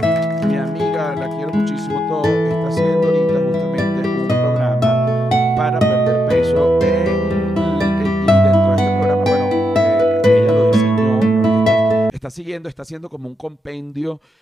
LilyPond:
\new Staff \with { instrumentName = "Nylon-string guitar" } { \time 2/4 \key e \major \tempo 4 = 60 << { e''4 r4 | \key e \minor a'8 b'4 d''8 | dis''8 e''8 fis''8 dis''8 | b'8 c''4 d''8 |
e''8 fis''8 g''8 e''8 | \key a \lydian b'8 cis''4 e''8 | } \\ { \tuplet 3/2 { e8 gis8 gis'8 e'8 gis8 gis'8 } | e16 e'16 g16 g'16 g16 e'16 g16 g'16 | b,16 fis'16 a16 a'16 a16 fis'16 a16 a'16 | e,16 e'16 g16 g'16 g16 e'16 g16 g'16 |
g,16 e'16 b16 b'16 b16 e'16 b16 b'16 | a,16 e'16 a16 a'16 a16 e'16 a16 a'16 | } >> }